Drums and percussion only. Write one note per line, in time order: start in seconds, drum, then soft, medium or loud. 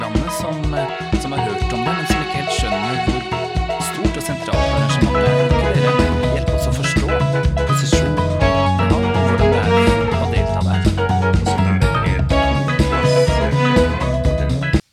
0.03 closed hi-hat soft
0.15 kick loud
0.15 snare loud
0.15 muted conga soft
0.15 high conga medium
0.29 closed hi-hat soft
0.40 muted conga soft
0.40 high conga medium
0.40 low conga medium
0.53 closed hi-hat soft
0.64 kick medium
0.64 closed hi-hat medium
0.76 closed hi-hat soft
0.89 muted conga soft
1.00 closed hi-hat soft
1.00 high conga medium
1.12 kick loud
1.12 snare loud
1.25 closed hi-hat soft
1.37 high conga medium
1.37 low conga medium
1.50 closed hi-hat soft
1.60 kick loud
1.60 closed hi-hat medium
1.60 high conga medium
1.75 closed hi-hat medium
1.86 high conga medium
1.99 closed hi-hat soft
2.10 kick loud
2.10 snare loud
2.10 muted conga soft
2.10 high conga medium
2.24 closed hi-hat soft
2.34 high conga medium
2.34 low conga medium
2.48 closed hi-hat medium
2.58 kick loud
2.58 closed hi-hat medium
2.58 muted conga soft
2.71 closed hi-hat soft
2.83 open hi-hat medium
2.83 muted conga soft
2.95 closed hi-hat soft
2.95 high conga medium
3.07 kick medium
3.07 snare medium
3.07 muted conga soft
3.20 closed hi-hat soft
3.31 open hi-hat medium
3.31 high conga medium
3.31 low conga medium
3.45 closed hi-hat soft
3.55 kick loud
3.55 closed hi-hat medium
3.55 muted conga soft
3.55 high conga medium
3.70 closed hi-hat soft
3.80 open hi-hat medium
3.80 muted conga soft
3.80 high conga medium
3.93 snare soft
3.93 closed hi-hat soft
4.05 kick loud
4.05 snare loud
4.05 high conga medium
4.18 closed hi-hat soft
4.28 open hi-hat medium
4.28 high conga medium
4.28 low conga medium
4.42 closed hi-hat medium
4.52 kick loud
4.52 crash loud
4.52 tambourine medium
4.52 muted conga soft
4.66 closed hi-hat medium
4.77 open hi-hat medium
4.77 tambourine medium
4.89 closed hi-hat soft
4.89 high conga medium
5.01 kick loud
5.01 snare loud
5.01 tambourine medium
5.01 muted conga soft
5.14 closed hi-hat soft
5.26 open hi-hat medium
5.26 muted conga soft
5.26 high conga medium
5.26 low conga medium
5.39 closed hi-hat medium
5.49 kick loud
5.49 closed hi-hat medium
5.49 high conga medium
5.64 closed hi-hat medium
5.74 open hi-hat medium
5.74 tambourine medium
5.74 muted conga soft
5.74 high conga medium
5.88 snare soft
5.88 closed hi-hat soft
5.99 kick loud
5.99 snare loud
5.99 tambourine medium
5.99 muted conga soft
5.99 high conga medium
6.12 closed hi-hat soft
6.12 low conga medium
6.23 open hi-hat medium
6.23 tambourine medium
6.23 muted conga soft
6.23 high conga medium
6.23 low conga medium
6.37 closed hi-hat medium
6.46 kick loud
6.46 closed hi-hat medium
6.46 tambourine medium
6.61 closed hi-hat medium
6.72 open hi-hat medium
6.72 tambourine medium
6.72 muted conga soft
6.84 closed hi-hat medium
6.84 high conga medium
6.96 kick loud
6.96 snare loud
6.96 tambourine loud
6.96 muted conga soft
7.08 closed hi-hat soft
7.19 open hi-hat medium
7.19 tambourine soft
7.19 high conga medium
7.19 low conga medium
7.32 closed hi-hat medium
7.43 kick loud
7.43 closed hi-hat medium
7.43 tambourine soft
7.43 muted conga soft
7.43 high conga medium
7.58 closed hi-hat medium
7.68 open hi-hat medium
7.68 tambourine medium
7.68 high conga medium
7.81 snare soft
7.81 closed hi-hat soft
7.93 kick loud
7.93 snare loud
7.93 tambourine medium
7.93 muted conga soft
7.93 high conga medium
8.06 closed hi-hat soft
8.06 low conga medium
8.16 open hi-hat medium
8.16 tambourine medium
8.16 muted conga soft
8.16 high conga medium
8.16 low conga medium
8.30 closed hi-hat medium
8.41 kick loud
8.41 closed hi-hat medium
8.41 tambourine medium
8.41 muted conga soft
8.54 closed hi-hat soft
8.66 open hi-hat medium
8.66 tambourine medium
8.78 closed hi-hat soft
8.78 high conga medium
8.90 kick loud
8.90 snare loud
8.90 tambourine medium
9.03 closed hi-hat soft
9.14 open hi-hat medium
9.14 tambourine soft
9.14 high conga medium
9.14 low conga medium
9.27 closed hi-hat medium
9.38 kick loud
9.38 closed hi-hat medium
9.38 tambourine soft
9.38 high conga medium
9.52 closed hi-hat medium
9.62 open hi-hat medium
9.62 tambourine medium
9.62 high conga medium
9.76 closed hi-hat soft
9.87 kick loud
9.87 snare loud
9.87 tambourine medium
9.87 muted conga soft
9.87 high conga medium
10.00 closed hi-hat soft
10.00 low conga medium
10.11 open hi-hat medium
10.11 tambourine medium
10.11 muted conga soft
10.11 high conga medium
10.11 low conga medium
10.25 closed hi-hat medium
10.34 kick loud
10.34 closed hi-hat medium
10.34 tambourine medium
10.34 muted conga soft
10.49 closed hi-hat soft
10.61 open hi-hat medium
10.61 tambourine medium
10.61 muted conga soft
10.73 closed hi-hat soft
10.73 high conga medium
10.85 kick loud
10.85 snare loud
10.85 tambourine medium
10.85 muted conga soft
10.98 closed hi-hat soft
11.09 open hi-hat medium
11.09 tambourine soft
11.09 muted conga soft
11.09 high conga medium
11.09 low conga loud
11.22 closed hi-hat medium
11.33 kick loud
11.33 snare medium
11.33 tambourine soft
11.33 high conga medium
11.47 snare medium
11.58 high tom medium
11.58 tambourine medium
11.58 muted conga soft
11.58 high conga medium
11.70 high tom medium
11.81 kick loud
11.81 mid tom loud
11.81 tambourine medium
11.81 muted conga soft
11.81 high conga medium
11.95 mid tom medium
11.95 low conga medium
12.06 floor tom loud
12.06 tambourine medium
12.06 high conga medium
12.06 low conga medium
12.19 floor tom loud
12.29 kick loud
12.29 closed hi-hat medium
12.29 tambourine medium
12.44 closed hi-hat medium
12.55 open hi-hat medium
12.55 tambourine medium
12.67 closed hi-hat soft
12.67 high conga medium
12.79 kick loud
12.79 snare loud
12.79 tambourine medium
12.79 muted conga soft
12.91 closed hi-hat soft
13.03 open hi-hat medium
13.03 tambourine soft
13.03 muted conga soft
13.03 high conga medium
13.03 low conga medium
13.16 closed hi-hat medium
13.27 kick loud
13.27 closed hi-hat medium
13.27 tambourine soft
13.27 muted conga soft
13.27 high conga medium
13.41 closed hi-hat medium
13.51 open hi-hat medium
13.51 tambourine medium
13.51 high conga medium
13.65 closed hi-hat soft
13.76 kick loud
13.76 snare loud
13.76 tambourine medium
13.76 high conga medium
13.90 closed hi-hat soft
13.90 low conga medium
14.00 open hi-hat medium
14.00 tambourine medium
14.00 muted conga soft
14.00 high conga medium
14.00 low conga medium
14.14 closed hi-hat medium
14.24 kick loud
14.24 closed hi-hat medium
14.24 tambourine medium
14.24 muted conga soft
14.38 closed hi-hat medium
14.49 open hi-hat medium
14.49 tambourine medium
14.61 closed hi-hat soft
14.61 high conga medium
14.73 kick loud
14.73 snare loud
14.73 tambourine medium
14.73 muted conga soft